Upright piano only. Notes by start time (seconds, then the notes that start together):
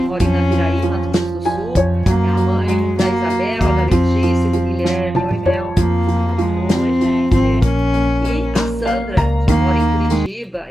Already playing: F3
0.21 F3
0.52 F3
0.83 F3
1.14 F3
1.45 F3 G#5
1.77 F3 C#5
2.07 F#3
2.37 F#3
2.68 F#3
3.00 F#3
3.30 F#3
3.62 F#3
3.92 F3
4.23 F3
4.53 F3
4.84 F3
5.16 F3 A5
5.46 F3 C#5
5.77 F3
6.07 F3
6.38 F3
6.69 F3
7.01 F3
7.31 F3
7.61 A#3
7.94 A#3
8.25 A#3
8.55 A#3
8.86 A#3 F5
9.17 A#3 A#5
9.48 D#3
9.79 D#3
10.11 D#3